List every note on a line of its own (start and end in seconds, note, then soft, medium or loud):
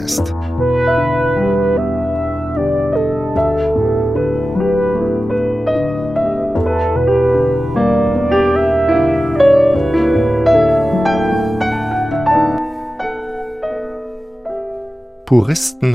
0.00 0.14 D2 medium
0.00 0.15 D3 soft
0.00 0.19 F#3 soft
0.00 0.13 A3 soft
0.18 3.31 E2 medium
0.57 2.12 B2 soft
0.57 1.78 B4 medium
0.97 2.51 D3 soft
1.36 2.91 G3 soft
1.76 3.31 B3 soft
1.76 2.58 E5 loud
2.56 3.33 D3 soft
2.56 2.97 D5 loud
2.95 4.54 A4 medium
3.35 6.52 D2 medium
3.76 5.31 A2 soft
4.15 5.71 D3 soft
4.55 6.12 F#3 soft
4.55 5.31 B4 medium
4.95 6.51 A3 soft
5.75 6.53 D3 soft
6.55 9.70 E2 medium
6.55 6.97 A4 medium
6.95 8.51 B2 soft
6.95 7.77 B4 medium
7.34 8.90 D3 soft
7.74 9.30 G3 soft
7.74 8.15 D5 medium
8.15 9.70 B3 soft
8.15 8.57 D5 medium
8.55 9.37 E5 loud
8.94 9.72 D3 soft
9.35 9.77 D5 medium
9.74 12.58 D2 medium
9.74 10.56 B4 medium
10.14 11.68 A2 soft
10.53 12.07 D3 soft
10.53 12.12 A4 medium
10.92 12.47 F#3 soft
11.32 12.58 A3 soft
11.72 11.90 A5 medium
11.91 12.10 F#5 medium
12.11 12.58 D3 soft
12.11 12.30 E5 medium
12.31 12.58 D5 medium